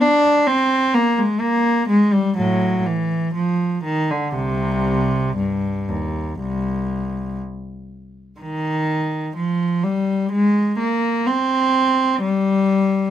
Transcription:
0.00 D4
0.47 C4
0.94 A#3
1.18 G#3
1.40 A#3
1.89 G#3
2.13 G3
2.37 A2 F#3
2.86 E3
3.34 F3
3.84 D#3
4.10 D3
4.35 C2 C3
5.37 G2
5.89 D#2
6.40 C2
8.40 D#3
9.36 F3
9.83 G3
10.32 G#3
10.79 A#3
11.26 C4
12.21 G3

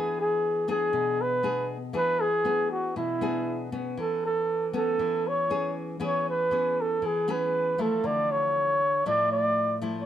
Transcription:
Already playing: E3 B3 D4 G#4
0.20 G#4
0.68 B3 D4 G#4
0.93 B2
1.21 B4
1.43 B3 D4 G#4
1.93 E3 B3 D4 G#4 B4
2.21 G#4
2.45 B3 D4 G#4
2.71 F#4
2.96 B2 E4
3.21 B3 D4 G#4
3.72 B3 C#4
3.97 E3 A4
4.26 A4
4.73 B3 C#4 A4
4.99 E3
5.28 C#5
5.50 B3 C#4 G#4
6.00 E3 B3 C#4 G#4
6.05 C#5
6.30 B4
6.51 B3 C#4 G#4
6.81 A4
7.02 E3 G#4
7.28 B3 C#4 G#4 B4
7.78 F3 A3 E4 A4
8.04 D3 D5
8.31 C#5
9.06 A2 F3 A3 E4 D5
9.32 D5
9.82 F3 A3 E4
10.01 C#5

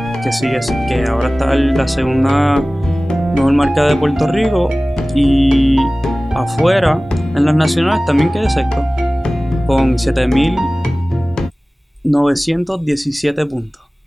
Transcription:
Already playing: A#2 D3 F3 A#3 D4 A#4 G#5
0.13 G5, muted nylon-string guitar stroke, high bongo, high conga
0.40 D3 A#3 D4 F4 G4 F5, high bongo, high conga, claves
0.67 C2 D3 F3 A#3 D4 G4 G5, high bongo, low bongo, high conga
0.94 C3 A#3 C4 D4 G4 C5 E5, high bongo, high conga
1.21 C3 E3 G3 C4 E4 C5, high bongo, claves
1.49 G3 C4 E4, high bongo, high conga
1.75 C3 E3 G3 C4 E4 G4, high bongo, high conga
2.02 G2 C3 C4 C5, high bongo, high conga
2.29 muted nylon-string guitar stroke, high bongo, high conga, claves
2.55 G2 E3 G3 C4 E4 G4, high bongo, high conga
2.83 F2 C3 E3 G3 C4 E4, high conga
3.09 F3 G3 C4 E4 F4 F5, low bongo, high conga
3.35 C3 F3 G#3 C4 F4, high bongo, high conga, claves
3.62 G#3 C4 F4 G#5, high conga
3.89 C3 F3 G#3 C4 F4 G5, high bongo, high conga, claves
4.16 C2 F5, high conga
4.43 D#5, muted nylon-string guitar stroke, high bongo, high conga
4.69 G#3 C4 F4 D#5, high conga, claves
4.97 A#1 C3 F3 G#3 C4 F4, high bongo, low bongo, high conga
5.23 G#3 C4 F4, high conga
5.50 F3 A#3 C#4 F4, high bongo, high conga, claves
5.77 A#3 C#4 F4 A#5, high conga
6.03 F3 A#3 C#4 F4 G#5, high bongo, high conga
6.31 A#2 G5, high bongo, high conga
6.58 F5, muted nylon-string guitar stroke, high bongo, high conga, low conga, claves
6.84 G2 A#3 C#4 F4 F5, high bongo, high conga, low conga
7.11 F2 F3 A#3 C#4 F4, high bongo, low bongo, high conga
7.38 A#3 C#4 F4, high bongo, high conga
7.64 C3 F3 G#3 C4 F4, high bongo, high conga, claves
7.90 G#3 C4 F4 A#5, high conga
8.16 C3 F3 G#3 C4 F4 G#5, high bongo, high conga, claves
8.44 C2 G5, high conga
8.70 F5, muted nylon-string guitar stroke, high bongo, high conga
8.97 G#3 C4 F4 F5, high conga, claves
9.24 A#1 C3 F3 G#3 C4 F4, high bongo, low bongo, high conga
9.50 G#3 C4 F4, high conga
9.76 F3 A#3 C#4 F4, high bongo, high conga, claves
10.03 A#3 C#4 F4, high conga
10.31 F3 A#3 C#4 F4 G#5, high bongo, high conga
10.57 F2 A#5, high bongo, high conga
10.84 muted nylon-string guitar stroke, high bongo, high conga, low conga, claves
11.10 A#3 C#4 F4, high bongo, high conga, low conga
11.37 F2 F3 A#3 C#4 F4, high bongo, low bongo, high conga

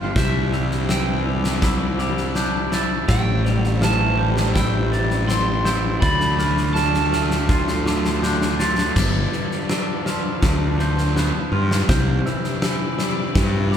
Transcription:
Already playing: G1 F3 G3 B3 D4 F4 B4 F5 F6
0.15 C2 C3 C4 E4 D5 E5, kick, snare
0.52 G3 E6, snare
0.71 snare
0.89 E3 G5 E6, snare
1.26 G3 E6
1.44 snare
1.62 E4, kick, snare
1.99 G3 D6, snare
2.17 snare
2.35 D4 G6, snare
2.72 E4 A6, snare
3.08 A1 A2 A3 G4 C5 G5 E6, kick, snare
3.45 G3, snare
3.64 F5, snare
3.82 E3 A5 F6, snare
4.18 G3 G6
4.37 snare
4.55 E4 G5, kick, snare
4.92 G3 A6, snare
5.10 snare
5.28 C4 C6, snare
5.65 E4 G6, snare
6.01 D2 D3 D4 F4 A4 B5 A6, kick, snare
6.20 snare
6.38 A3 F6, snare
6.57 snare
6.74 D3 A5 F6, snare
6.94 snare
7.12 A3 F6, snare
7.31 snare
7.49 F4, kick, snare
7.68 snare
7.86 A3 D6, snare
8.05 snare
8.23 D4 G6, snare
8.41 snare
8.59 F4 A6, snare
8.78 snare
8.96 G1 G2 G3 D4 F4 B4 D6, kick, snare, crash
9.33 D3, snare
9.51 snare
9.69 D3 E6, snare
10.05 F3 F6, snare
10.42 D2 D3, kick, snare
10.79 F3 G6, snare
10.98 snare
11.15 B3, snare
11.52 G2 F4 F6
11.71 snare
11.88 C2 C3 C4 E4 D5 G6, kick, snare
12.26 E3 E6, snare
12.44 snare
12.62 E3 E6, snare
12.98 G3 E6, snare
13.35 G2 E3, kick, snare
13.72 G3 D6, snare

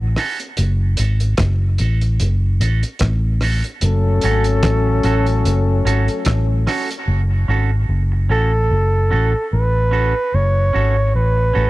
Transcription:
Already playing: A1 C#3 A3 F#4
0.16 C#4 F#4 A4, cross-stick, open hi-hat
0.40 closed hi-hat
0.57 F#1 C#3 A3 F#4, closed hi-hat
0.97 G#1 C#4 F#4 A4, closed hi-hat
1.20 closed hi-hat
1.37 F#1, kick, cross-stick, closed hi-hat
1.62 muted clean electric guitar stroke
1.78 A1 C#4 F#4 A4, closed hi-hat
2.01 closed hi-hat
2.20 F#1, closed hi-hat
2.60 A1 C#4 F#4 A4, closed hi-hat
2.83 closed hi-hat
2.99 A1, kick, cross-stick, closed hi-hat
3.41 C#4 F#4 A4, cross-stick, open hi-hat
3.64 closed hi-hat
3.81 F#1 F#3 A3 C#4 A4, closed hi-hat
4.21 G#1 C#4 F#4 A4, closed hi-hat
4.44 closed hi-hat
4.63 A1, kick, cross-stick, closed hi-hat
4.87 muted clean electric guitar stroke
5.03 A1 C#4 F#4 A4, closed hi-hat
5.26 closed hi-hat
5.45 F#1, closed hi-hat
5.85 G#1 C#4 F#4 A4, closed hi-hat
6.08 closed hi-hat
6.25 A1, kick, cross-stick, closed hi-hat
6.67 C#4 F#4 A4, cross-stick, open hi-hat
6.91 closed hi-hat
7.08 F#1
7.48 G#1 C#4 F#4 A4
7.89 F#1
8.12 muted clean electric guitar stroke
8.29 A1 C#4 F#4 A4
8.71 F#1
9.11 A1 C#4 F#4 A4
9.53 A1 B4
9.91 C#4 F#4 A4
10.34 F#1 C#5
10.73 G#1 C#4 F#4 A4
11.15 A1 B4
11.37 muted clean electric guitar stroke
11.53 A1 C#4 F#4 A4

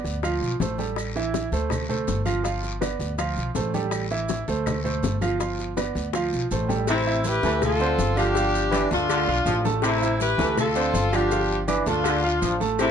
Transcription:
Already playing: B3 B4 D5
0.04 D2, high bongo, high conga, short guiro, maracas
0.23 F3 F4 F5, high bongo, high conga, long guiro, claves, maracas
0.41 B1, high bongo, high conga, maracas
0.60 A1 A3 A4 C5, high bongo, low bongo, high conga, short guiro, maracas
0.78 G3 G4 A4, high conga, short guiro, maracas
0.96 high bongo, high conga, long guiro, claves, maracas
1.15 E3 E4 E5, high bongo, high conga, maracas
1.34 high bongo, high conga, short guiro, maracas
1.52 D2 A3 A4 C5, high bongo, high conga, short guiro, maracas
1.70 high bongo, high conga, low conga, long guiro, claves, maracas
1.89 A3 A4 C5, high bongo, high conga, low conga, maracas
2.07 G1, high bongo, low bongo, high conga, short guiro, maracas
2.25 F3 F4 F5, high conga, short guiro, claves, maracas
2.44 F3 F4 F5, high bongo, high conga, long guiro, maracas
2.63 high bongo, high conga, maracas
2.81 B3 B4 D5, high bongo, high conga, short guiro, claves, maracas
2.99 D2, high bongo, high conga, short guiro, maracas
3.18 F3 F4 F5, high bongo, high conga, long guiro, claves, maracas
3.36 B1, high bongo, high conga, maracas
3.55 A1 A3 A4 C5, high bongo, low bongo, high conga, short guiro, maracas
3.74 G3 G4 A4, high conga, short guiro, maracas
3.91 high bongo, high conga, long guiro, claves, maracas
4.10 E3 E4 E5, high bongo, high conga, maracas
4.29 high bongo, high conga, short guiro, maracas
4.48 D2 A3 A4 C5, high bongo, high conga, short guiro, maracas
4.66 high bongo, high conga, low conga, long guiro, claves, maracas
4.84 A3 A4 C5, high bongo, high conga, low conga, maracas
5.03 G1, high bongo, low bongo, high conga, short guiro, maracas
5.21 F3 F4 F5, high conga, short guiro, claves, maracas
5.39 F3 F4 F5, high bongo, high conga, long guiro, maracas
5.59 high bongo, high conga, maracas
5.77 B3 B4 D5, high bongo, high conga, short guiro, claves, maracas
5.95 D2, high bongo, high conga, short guiro, maracas
6.13 F3 F4 F5, high bongo, high conga, long guiro, claves, maracas
6.33 B1, high conga, maracas
6.51 A1 A3 A4 C5, high conga, short guiro, maracas
6.69 G3 G4 A4, low bongo, high conga, short guiro, maracas
6.87 C3 C4 E4, cowbell, high conga, long guiro, claves, maracas
7.07 E4 E5 E6, high conga
7.24 G4 B4, cowbell, high conga, short guiro, maracas
7.43 D2 E3 A3 A4 A5, high conga, short guiro, maracas
7.62 F4 A4, cowbell, high conga, low conga, long guiro, claves, maracas
7.80 D3 C4 C5 C6, cowbell, high conga
7.98 G1, cowbell, high conga, short guiro, maracas
8.16 D3 F3 D4 F4 G4 F5, cowbell, short guiro, claves, maracas
8.35 F3 F4 F5, cowbell, high conga, long guiro, maracas
8.55 high conga, maracas
8.72 E3 D4 D5 D6, cowbell, high conga, short guiro, claves, maracas
8.91 D2 A3 D4 F4 A4 A5, cowbell, short guiro, maracas
9.09 D3, cowbell, high conga, long guiro, claves, maracas
9.28 B1 F4 F5 F6, high conga
9.46 A1 F3, cowbell, high conga, short guiro, maracas
9.65 A3 A4 A5, high conga, short guiro, maracas
9.82 C3 C4 E4, cowbell, high conga, long guiro, claves, maracas
10.02 E4 E5 E6, high conga, maracas
10.20 G4 B4, cowbell, high conga, short guiro, maracas
10.38 D2 E3 A3 A4 A5, high conga, short guiro, maracas
10.57 F4 A4, cowbell, high conga, low conga, long guiro, claves, maracas
10.76 D3 C4 C5 C6, cowbell, high conga, maracas
10.94 G1, cowbell, high conga, short guiro, maracas
11.12 D3 F3 D4 F4 G4 F5, cowbell, short guiro, claves, maracas
11.31 F3 F4 F5, cowbell, high conga, long guiro, maracas
11.50 high conga
11.68 E3 D4 D5 D6, cowbell, high conga, short guiro, claves, maracas
11.86 D2 A3 D4 F4 A4 A5, cowbell, high conga, short guiro, maracas
12.04 D3, cowbell, high conga, long guiro, claves, maracas
12.24 F4 F5 F6, high conga
12.42 A1 F3, cowbell, high conga, short guiro, maracas
12.60 A3 A4 A5, high conga, short guiro, maracas
12.79 C3 C4 E4, cowbell, high conga, long guiro, claves, maracas

